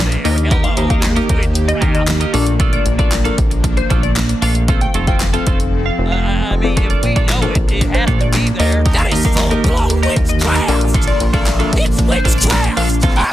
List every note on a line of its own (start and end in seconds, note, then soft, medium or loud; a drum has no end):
0.00 0.17 A#1 loud
0.00 0.23 F3 medium
0.00 0.23 A#3 medium
0.00 0.23 D4 medium
0.00 snare loud
0.12 muted clean electric guitar stroke medium
0.12 closed hi-hat medium
0.25 0.69 D#2 loud
0.25 2.32 D#3 medium
0.25 0.45 A#3 medium
0.25 0.77 A#3 medium
0.25 4.64 A#3 medium
0.25 0.77 D#4 medium
0.25 0.37 D#4 medium
0.25 0.77 G4 medium
0.25 2.32 G4 medium
0.25 0.37 G4 loud
0.25 0.77 A#4 medium
0.25 0.37 A#4 loud
0.25 0.34 D#5 medium
0.25 0.77 D#5 medium
0.25 open hi-hat medium
0.38 muted clean electric guitar stroke soft
0.38 closed hi-hat medium
0.51 0.71 A#3 medium
0.51 0.64 D#4 medium
0.51 0.63 G4 loud
0.51 0.63 A#4 loud
0.51 kick loud
0.51 closed hi-hat medium
0.64 0.73 F5 medium
0.64 muted clean electric guitar stroke medium
0.64 closed hi-hat medium
0.77 1.21 D#2 medium
0.77 0.90 A#3 medium
0.77 0.90 D#4 medium
0.77 0.89 G4 medium
0.77 0.89 A#4 medium
0.77 closed hi-hat medium
0.90 1.07 A#3 medium
0.90 1.02 A#3 medium
0.90 1.07 D#4 medium
0.90 1.02 D#4 medium
0.90 1.07 G4 medium
0.90 1.02 G4 medium
0.90 1.03 A#4 medium
0.90 1.08 A#4 medium
0.90 1.08 D#5 medium
0.90 1.27 F5 medium
0.90 kick loud
0.90 closed hi-hat medium
1.03 muted clean electric guitar stroke soft
1.03 snare medium
1.03 clap loud
1.03 closed hi-hat medium
1.16 1.85 A#3 medium
1.16 1.28 A#3 medium
1.16 1.86 D#4 medium
1.16 1.28 D#4 medium
1.16 1.86 G4 medium
1.16 1.29 G4 medium
1.16 1.29 A#4 medium
1.16 1.86 A#4 medium
1.16 1.86 D#5 medium
1.16 closed hi-hat medium
1.29 1.73 D#2 medium
1.29 1.45 A#3 medium
1.29 1.42 D#4 medium
1.29 1.41 G4 medium
1.29 1.41 A#4 medium
1.29 kick loud
1.29 closed hi-hat medium
1.42 muted clean electric guitar stroke soft
1.42 closed hi-hat medium
1.55 closed hi-hat loud
1.68 1.77 D#5 medium
1.68 muted clean electric guitar stroke medium
1.68 closed hi-hat medium
1.81 2.25 D#2 loud
1.81 2.02 A#3 loud
1.81 1.94 D#4 medium
1.81 1.94 G4 loud
1.81 1.93 A#4 loud
1.81 kick medium
1.81 closed hi-hat medium
1.94 2.13 D#5 medium
1.94 muted clean electric guitar stroke soft
1.94 closed hi-hat soft
2.07 muted clean electric guitar stroke soft
2.07 snare medium
2.07 clap loud
2.07 closed hi-hat loud
2.20 2.33 A#3 medium
2.20 2.33 D#4 medium
2.20 2.34 G4 medium
2.20 2.34 A#4 medium
2.20 closed hi-hat medium
2.33 2.77 A#1 loud
2.33 4.66 F3 medium
2.33 2.54 A3 loud
2.33 2.86 D4 loud
2.33 2.46 D4 medium
2.33 4.66 D4 medium
2.33 2.86 F4 medium
2.33 2.46 F4 loud
2.33 2.86 A4 medium
2.33 2.45 A4 loud
2.33 2.86 A#4 medium
2.33 2.86 D5 loud
2.33 open hi-hat medium
2.46 muted clean electric guitar stroke soft
2.46 closed hi-hat medium
2.59 2.83 A3 medium
2.59 2.84 D4 medium
2.59 2.84 F4 loud
2.59 2.84 A4 loud
2.59 kick loud
2.59 closed hi-hat medium
2.73 2.82 D5 medium
2.73 closed hi-hat medium
2.85 3.29 A#1 medium
2.85 muted clean electric guitar stroke soft
2.85 closed hi-hat medium
2.98 3.11 A3 medium
2.98 3.16 D4 medium
2.98 3.11 D4 medium
2.98 3.16 F4 medium
2.98 3.11 F4 medium
2.98 3.12 A4 medium
2.98 3.16 A4 medium
2.98 3.16 A#4 medium
2.98 3.36 D5 medium
2.98 3.16 D5 medium
2.98 kick loud
2.98 closed hi-hat medium
3.12 muted clean electric guitar stroke medium
3.12 snare medium
3.12 clap loud
3.12 closed hi-hat medium
3.25 3.37 A3 medium
3.25 3.94 D4 medium
3.25 3.37 D4 medium
3.25 3.94 F4 medium
3.25 3.37 F4 medium
3.25 3.37 A4 medium
3.25 3.94 A4 medium
3.25 3.94 A#4 medium
3.25 3.95 D5 medium
3.25 closed hi-hat medium
3.38 3.82 A#1 medium
3.38 muted clean electric guitar stroke soft
3.38 kick loud
3.38 closed hi-hat medium
3.51 muted clean electric guitar stroke medium
3.51 closed hi-hat medium
3.64 muted clean electric guitar stroke soft
3.64 kick loud
3.64 closed hi-hat loud
3.77 3.86 C5 medium
3.77 muted clean electric guitar stroke medium
3.77 closed hi-hat medium
3.90 4.34 A#1 loud
3.90 4.10 A3 medium
3.90 4.03 D4 medium
3.90 4.02 F4 loud
3.90 4.02 A4 loud
3.90 kick loud
3.90 closed hi-hat medium
4.03 4.12 D5 medium
4.03 muted clean electric guitar stroke medium
4.03 closed hi-hat soft
4.16 snare medium
4.16 clap loud
4.16 closed hi-hat loud
4.29 muted clean electric guitar stroke soft
4.29 closed hi-hat medium
4.42 4.86 A#1 loud
4.42 4.63 A3 medium
4.42 4.55 D4 medium
4.42 4.55 F4 medium
4.42 4.54 A4 medium
4.42 4.51 F5 medium
4.42 open hi-hat medium
4.55 muted clean electric guitar stroke soft
4.55 closed hi-hat medium
4.68 6.75 F3 medium
4.68 4.89 A3 medium
4.68 4.94 C4 medium
4.68 6.75 C4 medium
4.68 4.81 C4 medium
4.68 4.94 F4 medium
4.68 4.81 F4 medium
4.68 4.94 A4 medium
4.68 6.75 A4 medium
4.68 4.80 A4 medium
4.68 4.94 C5 medium
4.68 4.94 F5 medium
4.68 kick loud
4.68 closed hi-hat medium
4.81 4.90 G5 medium
4.81 muted clean electric guitar stroke soft
4.81 closed hi-hat medium
4.94 5.38 F1 medium
4.94 5.07 A3 medium
4.94 5.07 C4 medium
4.94 5.07 F4 medium
4.94 5.06 A4 medium
4.94 closed hi-hat medium
5.07 5.19 A3 medium
5.07 5.25 C4 medium
5.07 5.20 C4 medium
5.07 5.25 F4 medium
5.07 5.20 F4 medium
5.07 5.20 A4 medium
5.07 5.25 A4 medium
5.07 5.25 C5 medium
5.07 5.25 F5 medium
5.07 5.44 G5 medium
5.07 kick loud
5.07 closed hi-hat medium
5.20 snare medium
5.20 clap loud
5.20 closed hi-hat loud
5.33 5.45 A3 medium
5.33 6.03 C4 medium
5.33 5.46 C4 medium
5.33 6.03 F4 medium
5.33 5.46 F4 medium
5.33 5.46 A4 medium
5.33 6.03 A4 medium
5.33 6.03 C5 medium
5.33 6.03 F5 medium
5.33 closed hi-hat medium
5.46 5.90 F1 medium
5.46 5.62 A3 medium
5.46 5.59 C4 medium
5.46 5.59 F4 medium
5.46 5.58 A4 medium
5.46 kick loud
5.46 closed hi-hat medium
5.59 muted clean electric guitar stroke soft
5.59 closed hi-hat medium
5.86 5.95 F5 medium
5.99 6.42 F1 loud
6.12 6.30 F5 medium
6.51 6.95 F1 loud
6.64 6.73 C4 medium
6.64 6.73 F4 medium
6.64 6.73 A4 medium
6.64 6.73 C5 medium
6.64 6.73 D5 loud
6.77 8.58 F3 medium
6.77 7.01 A3 medium
6.77 12.99 A#3 medium
6.77 7.03 D4 medium
6.77 8.58 D4 medium
6.77 7.01 D4 medium
6.77 7.03 F4 medium
6.77 7.01 F4 medium
6.77 7.03 A4 medium
6.77 7.02 A4 medium
6.77 7.03 A#4 medium
6.77 7.03 D5 medium
6.77 kick loud
6.77 closed hi-hat medium
6.90 6.99 D5 medium
6.90 closed hi-hat medium
7.03 7.47 A#1 medium
7.03 muted clean electric guitar stroke soft
7.03 closed hi-hat medium
7.16 7.28 A3 medium
7.16 7.33 D4 medium
7.16 7.28 D4 medium
7.16 7.34 F4 medium
7.16 7.28 F4 medium
7.16 7.29 A4 medium
7.16 7.34 A4 medium
7.16 7.34 A#4 medium
7.16 7.53 D5 medium
7.16 7.34 D5 medium
7.16 kick loud
7.16 closed hi-hat medium
7.29 muted clean electric guitar stroke soft
7.29 snare medium
7.29 clap loud
7.29 closed hi-hat medium
7.42 7.54 A3 medium
7.42 8.12 D4 medium
7.42 7.54 D4 medium
7.42 8.12 F4 medium
7.42 7.54 F4 medium
7.42 7.55 A4 medium
7.42 8.12 A4 medium
7.42 8.12 A#4 medium
7.42 8.12 C5 medium
7.42 closed hi-hat medium
7.55 7.99 A#1 medium
7.55 kick loud
7.55 closed hi-hat medium
7.68 muted clean electric guitar stroke soft
7.68 closed hi-hat medium
7.81 muted clean electric guitar stroke medium
7.81 kick loud
7.81 closed hi-hat loud
7.94 8.04 C5 medium
7.94 muted clean electric guitar stroke soft
7.94 closed hi-hat medium
8.07 8.51 A#1 loud
8.07 8.28 A3 loud
8.07 8.20 D4 loud
8.07 8.19 F4 loud
8.07 8.19 A4 loud
8.07 kick medium
8.07 closed hi-hat medium
8.20 8.30 D5 medium
8.20 muted clean electric guitar stroke soft
8.20 closed hi-hat soft
8.33 snare medium
8.33 clap loud
8.33 closed hi-hat loud
8.46 muted clean electric guitar stroke soft
8.46 closed hi-hat medium
8.59 9.03 D#2 loud
8.59 10.66 D#3 medium
8.59 8.80 A#3 medium
8.59 9.12 A#3 medium
8.59 8.72 D#4 medium
8.59 9.12 D#4 medium
8.59 10.66 G4 medium
8.59 9.12 G4 medium
8.59 8.72 G4 loud
8.59 9.12 A#4 medium
8.59 8.71 A#4 loud
8.59 8.69 D#5 medium
8.59 9.12 D#5 medium
8.59 open hi-hat medium
8.72 muted clean electric guitar stroke medium
8.72 closed hi-hat medium
8.85 9.06 A#3 medium
8.85 8.98 D#4 medium
8.85 8.98 G4 medium
8.85 8.97 A#4 medium
8.85 kick loud
8.85 closed hi-hat medium
8.99 9.08 F5 medium
8.99 muted clean electric guitar stroke soft
8.99 closed hi-hat medium
9.11 9.56 D#2 medium
9.11 9.25 A#3 medium
9.11 9.24 D#4 medium
9.11 9.24 G4 medium
9.11 9.23 A#4 medium
9.11 closed hi-hat medium
9.25 9.42 A#3 medium
9.25 9.36 A#3 medium
9.25 9.42 D#4 medium
9.25 9.37 D#4 medium
9.25 9.42 G4 medium
9.25 9.37 G4 medium
9.25 9.37 A#4 medium
9.25 9.42 A#4 medium
9.25 9.42 D#5 medium
9.25 9.62 F5 medium
9.25 kick loud
9.25 closed hi-hat medium
9.38 muted clean electric guitar stroke soft
9.38 snare medium
9.38 clap loud
9.38 closed hi-hat medium
9.50 10.20 A#3 medium
9.50 9.62 A#3 medium
9.50 10.20 D#4 medium
9.50 9.63 D#4 medium
9.50 10.20 G4 medium
9.50 9.63 G4 medium
9.50 9.64 A#4 medium
9.50 10.20 A#4 medium
9.50 10.20 D#5 medium
9.50 closed hi-hat medium
9.63 10.08 D#2 medium
9.63 9.80 A#3 medium
9.63 9.76 D#4 medium
9.63 9.76 G4 medium
9.63 9.75 A#4 medium
9.63 kick loud
9.63 closed hi-hat medium
9.77 muted clean electric guitar stroke soft
9.77 closed hi-hat medium
9.90 muted clean electric guitar stroke soft
9.90 closed hi-hat loud
10.03 10.15 A#3 medium
10.03 10.15 D#4 medium
10.03 10.15 G4 medium
10.03 10.16 A#4 loud
10.03 10.12 D#5 medium
10.03 closed hi-hat medium
10.16 10.60 D#2 loud
10.16 muted clean electric guitar stroke soft
10.16 kick medium
10.16 closed hi-hat medium
10.29 10.47 D#5 medium
10.29 muted clean electric guitar stroke soft
10.29 closed hi-hat soft
10.42 muted clean electric guitar stroke soft
10.42 snare medium
10.42 clap loud
10.42 closed hi-hat loud
10.55 10.67 A#3 medium
10.55 10.68 D#4 medium
10.55 10.69 G4 medium
10.55 10.69 A#4 medium
10.55 closed hi-hat medium
10.68 11.12 A#1 loud
10.68 10.89 F3 medium
10.68 13.01 F3 medium
10.68 10.81 A#3 loud
10.68 11.20 D4 loud
10.68 13.01 D4 medium
10.68 10.80 D4 medium
10.68 11.20 F4 medium
10.68 11.20 A4 medium
10.68 10.80 A4 loud
10.68 11.21 A#4 medium
10.68 11.21 D5 loud
10.68 open hi-hat medium
10.81 muted clean electric guitar stroke medium
10.81 closed hi-hat medium
10.94 11.18 F3 medium
10.94 11.18 A#3 medium
10.94 11.19 D4 medium
10.94 11.19 A4 loud
10.94 kick loud
10.94 closed hi-hat medium
11.07 11.17 D5 medium
11.07 closed hi-hat medium
11.20 11.64 A#1 medium
11.20 muted clean electric guitar stroke soft
11.20 closed hi-hat medium
11.33 11.45 F3 medium
11.33 11.46 A#3 medium
11.33 11.51 D4 medium
11.33 11.46 D4 medium
11.33 11.51 F4 medium
11.33 11.46 A4 medium
11.33 11.51 A4 medium
11.33 11.51 A#4 medium
11.33 11.70 D5 medium
11.33 11.51 F5 medium
11.33 kick loud
11.33 closed hi-hat medium
11.46 muted clean electric guitar stroke soft
11.46 snare medium
11.46 clap loud
11.46 closed hi-hat loud
11.59 11.71 F3 medium
11.59 11.72 A#3 medium
11.59 12.29 D4 medium
11.59 11.72 D4 medium
11.59 12.29 F4 medium
11.59 11.72 A4 loud
11.59 12.29 A4 medium
11.59 12.29 A#4 medium
11.59 12.29 D5 medium
11.59 closed hi-hat medium
11.72 12.17 A#1 medium
11.72 muted clean electric guitar stroke soft
11.72 kick loud
11.72 closed hi-hat medium
11.85 muted clean electric guitar stroke medium
11.85 closed hi-hat medium
11.99 muted clean electric guitar stroke soft
11.99 kick loud
11.99 closed hi-hat loud
12.11 12.21 C5 medium
12.11 muted clean electric guitar stroke medium
12.11 closed hi-hat medium
12.24 12.69 A#1 medium
12.24 12.45 F3 medium
12.24 12.37 A#3 medium
12.24 12.37 D4 medium
12.24 12.37 A4 loud
12.24 kick medium
12.24 closed hi-hat medium
12.38 12.47 D5 medium
12.38 muted clean electric guitar stroke soft
12.38 closed hi-hat soft
12.51 snare medium
12.51 clap loud
12.51 closed hi-hat loud
12.64 muted clean electric guitar stroke medium
12.64 closed hi-hat medium
12.77 13.21 A#1 loud
12.77 12.97 F3 medium
12.77 12.89 A#3 medium
12.77 12.89 D4 loud
12.77 12.88 A4 loud
12.77 12.86 F5 medium
12.77 open hi-hat medium
12.90 muted clean electric guitar stroke soft
12.90 closed hi-hat medium
13.02 13.25 F3 medium
13.02 13.23 A3 medium
13.02 13.25 C4 medium
13.02 13.16 C4 medium
13.02 13.25 F4 medium
13.02 13.15 F4 medium
13.02 13.25 A4 medium
13.02 13.15 A4 medium
13.02 13.25 C5 medium
13.02 13.25 F5 medium
13.02 kick loud
13.02 closed hi-hat medium
13.16 13.25 G5 medium
13.16 muted clean electric guitar stroke soft
13.16 closed hi-hat medium